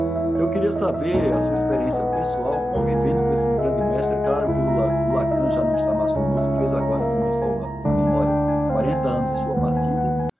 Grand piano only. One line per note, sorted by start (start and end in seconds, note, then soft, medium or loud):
0.00 1.11 E2 soft
0.00 0.15 B4 soft
0.00 0.35 C#5 soft
0.00 0.76 D#5 soft
0.00 0.16 E5 soft
0.16 0.47 E5 soft
0.35 0.67 C#5 soft
0.55 0.87 E5 soft
0.76 0.95 D#5 soft
0.94 1.15 E5 soft
1.14 2.70 B1 soft
1.32 1.65 G#5 soft
1.53 1.74 F#5 soft
1.72 2.05 G#5 soft
1.94 2.26 D#5 soft
2.13 2.46 G#5 soft
2.34 2.54 F#5 soft
2.53 2.74 G#5 soft
2.75 4.44 C#2 soft
2.94 3.28 G#5 soft
3.16 3.38 F#5 soft
3.38 3.72 G#5 soft
3.59 3.94 E5 soft
3.81 4.17 G#5 soft
4.02 4.26 F#5 soft
4.24 4.47 G#5 soft
4.46 6.11 C#2 soft
4.67 5.02 A#5 soft
4.89 5.11 G#5 soft
5.10 5.44 A#5 soft
5.31 5.65 E5 soft
5.52 5.86 A#5 soft
5.74 5.95 G#5 soft
5.95 6.28 A#5 soft
6.15 7.80 C#2 soft
6.37 6.71 E5 soft
6.58 6.79 D#5 soft
6.80 7.13 A#5 soft
7.02 7.35 E5 soft
7.22 7.55 A#5 soft
7.42 7.63 G#5 soft
7.63 7.84 A#5 soft
7.85 9.51 D2 soft
8.07 8.40 G#5 soft
8.27 8.48 G5 soft
8.48 8.82 G#5 soft
8.69 9.03 F5 soft
8.92 9.25 G#5 soft
9.13 9.34 G5 soft
9.34 9.55 G#5 soft
9.56 10.29 D#2 soft
9.76 10.11 G#5 soft
9.97 10.19 F#5 soft
10.19 10.29 G#5 soft